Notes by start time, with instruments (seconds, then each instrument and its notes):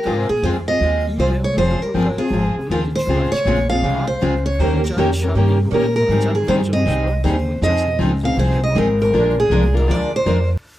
Already playing: steel-string acoustic guitar A#4
0.05 upright bass G#2, steel-string acoustic guitar G#3 C4 F4 G#4
0.29 steel-string acoustic guitar G#4, muted upright bass stroke
0.42 upright bass F2, steel-string acoustic guitar G#3 C4 F4 G#4 C5
0.68 steel-string acoustic guitar C4 F4 G#4 D#5
0.80 upright bass D#2, steel-string acoustic guitar G#3 C4 F4 G#4
1.17 upright bass C2, steel-string acoustic guitar G#3 C4 F4 G#4 C5
1.44 steel-string acoustic guitar C#5
1.57 upright bass F1, steel-string acoustic guitar F3 C4 F4 G#4 C5
1.81 steel-string acoustic guitar A#4, muted upright bass stroke
1.94 upright bass G1, steel-string acoustic guitar F3 C4 F4 G#4
2.17 steel-string acoustic guitar C4 F4 G#4, muted upright bass stroke
2.31 upright bass G#1, steel-string acoustic guitar F3 C4 F4 G#4
2.55 muted upright bass stroke
2.70 upright bass D#2, steel-string acoustic guitar F3 C4 F4 G#4 A#4
2.95 steel-string acoustic guitar C5
3.07 upright bass C#2, steel-string acoustic guitar C#3 G#3 C4 F4 G#4
3.32 steel-string acoustic guitar C#5, muted upright bass stroke
3.45 upright bass A#1, steel-string acoustic guitar C#3 G#3 C4 F4 G#4
3.70 steel-string acoustic guitar C4 F4 G#4 F5
3.83 upright bass C2, steel-string acoustic guitar C#3 G#3 C4 F4 G#4
4.08 steel-string acoustic guitar C5
4.21 upright bass C#2, steel-string acoustic guitar C#3 G#3 C4 F4 G#4
4.46 steel-string acoustic guitar C#5
4.59 upright bass D#2, steel-string acoustic guitar D#3 A#3 C#4 G4 A#4 C5
4.84 steel-string acoustic guitar A#4
4.97 upright bass F2, steel-string acoustic guitar D#3 A#3 C#4 G4 A#4
5.22 steel-string acoustic guitar C#4 G4 A#4
5.35 upright bass G2, steel-string acoustic guitar D#3 A#3 C#4 G4 A#4
5.71 upright bass A#2, steel-string acoustic guitar D#3 A#3 C#4 G4 A#4
5.96 steel-string acoustic guitar A#4
6.09 upright bass G#2, steel-string acoustic guitar D#3 G3 C4 D#4
6.13 steel-string acoustic guitar G#4
6.35 steel-string acoustic guitar G#4
6.48 upright bass G2, steel-string acoustic guitar D#3 G3 C4 D#4 G#4 C5
6.73 steel-string acoustic guitar C4 D#4 G#4 D#5
6.85 upright bass C2, steel-string acoustic guitar D#3 G3 C4 D#4 G#4
7.24 upright bass D#2, steel-string acoustic guitar D#3 G3 C4 D#4 G#4 C5
7.61 upright bass F2, steel-string acoustic guitar F3 C4 D#4 G#4 D#5
7.99 upright bass C#2, steel-string acoustic guitar F3 C4 D#4 G#4
8.23 steel-string acoustic guitar C4 D#4 G#4 F5
8.37 upright bass C2, steel-string acoustic guitar F3 C4 D#4 G#4 C5
8.64 steel-string acoustic guitar D#5
8.75 upright bass G#1, steel-string acoustic guitar F3 C4 D#4 G#4 A#4
9.02 steel-string acoustic guitar A#4
9.13 upright bass A#1, steel-string acoustic guitar F3 G#3 D4 F4 A#4
9.40 steel-string acoustic guitar G#4
9.50 upright bass C2, steel-string acoustic guitar F3 G#3 D4 F4 A#4
9.73 steel-string acoustic guitar D4 F4 A#4
9.87 upright bass D2, steel-string acoustic guitar F3 G#3 D4 F4 A#4 D5
10.16 steel-string acoustic guitar C5
10.26 upright bass F2, steel-string acoustic guitar F3 G#3 D4 F4 A#4